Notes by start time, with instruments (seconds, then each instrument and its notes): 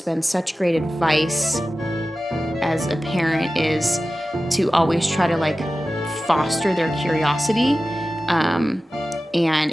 0.76 grand piano D2 D3 F3 A3
0.80 grand piano F4
1.03 violin section A4, bandoneon C#5
1.28 violin section A4, bandoneon D5
1.41 violin section C#5, bandoneon E5
1.52 grand piano A1 A2 D3 F3 A3 F4, violin section A#4, bandoneon D5
1.77 grand piano A1 A2 C#3 E3 A3, violin section A4, bandoneon C#5
1.81 grand piano E4
2.16 violin section D5, bandoneon F5
2.31 grand piano E1 E2 C#3 E3 A3 E4
2.53 violin section C#5, bandoneon E5
2.63 grand piano B1
2.69 grand piano C2
2.75 grand piano C#2 D3, violin section A4
2.79 grand piano D2 D3 F3 A3 E4, bandoneon D5
3.05 violin section D5, bandoneon F5
3.30 violin section E5, bandoneon G5
3.44 violin section F5, bandoneon A5
3.57 grand piano A1 A2 D3 F3 A3 E4, violin section D5, bandoneon F5
3.83 grand piano A#1 A#2 D3 F3 A#3 F4
4.33 grand piano F1 F2 D3 F3 A#3 F4
4.66 grand piano E2
4.72 grand piano F2
4.78 grand piano F#2
4.82 grand piano G1 G2 D3 G3 A#3
4.87 grand piano G4
5.09 violin section A4, bandoneon C#5
5.34 violin section A#4, bandoneon D5
5.48 violin section C#5, bandoneon E5
5.59 grand piano D2 D3 G3 A#3 G4, violin section A#4, bandoneon D5
5.85 grand piano A1 A2 E3 A3 C#4 A4, violin section A4, bandoneon C#5
6.23 violin section D5, bandoneon F5
6.35 grand piano E1 E2 E3 A3 C#4 A4, violin section E5, bandoneon G5
6.60 violin section F5, bandoneon A5
6.85 grand piano D2 D3 F3 A3 D4
6.89 grand piano A4
7.61 grand piano A1 A2 F3 A3 D4 A4
8.40 grand piano A1 A2 E3 A3 C#4 G4
8.91 grand piano D2 A3 D4 F4, violin section D5, bandoneon F5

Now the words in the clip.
been such great advice as a parent, is to always try to like foster their curiosity. Um, and